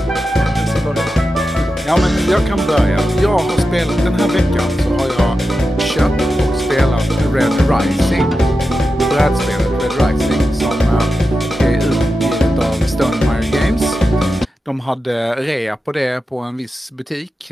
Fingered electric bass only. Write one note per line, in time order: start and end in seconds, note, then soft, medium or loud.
0.00 0.22 B1 medium
0.35 0.52 A1 loud
0.55 1.06 A1 medium
1.16 1.83 E2 medium
1.97 2.64 D2 loud
2.78 3.44 A1 medium
3.58 4.24 A#1 loud
4.39 5.05 F2 loud
5.19 5.85 B1 loud
5.99 6.65 D2 medium
6.79 7.46 A1 loud
7.59 7.76 E2 medium
7.79 7.97 G2 medium
8.00 8.18 F#2 medium
8.19 8.37 E2 medium
8.40 9.06 E1 loud
9.20 9.86 B1 loud
10.00 10.66 D2 loud
10.80 11.47 A1 loud
11.60 12.27 A1 loud
12.41 13.07 E2 loud
13.22 13.88 D2 loud
14.02 14.18 A1 medium
14.22 14.40 F#2 medium
14.42 14.45 E2 medium